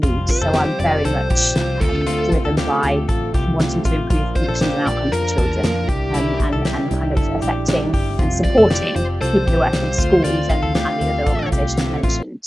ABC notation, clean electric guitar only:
X:1
M:4/4
L:1/16
Q:1/4=117
K:F
V:1 name="Clean electric guitar"
F3 A G4 A2 G4 F2 | F3 A G4 A2 G4 F2 | F3 A G4 B2 a4 G2 | E3 A G4 A2 G4 G2 |
F3 A G4 A2 G4 F2 | F3 A G4 A2 G4 F2 |]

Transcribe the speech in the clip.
lead. So I'm very much um, driven by wanting to improve conditions and outcomes for children um, and, and kind of affecting and supporting people who work in schools and, and the other organisation I've mentioned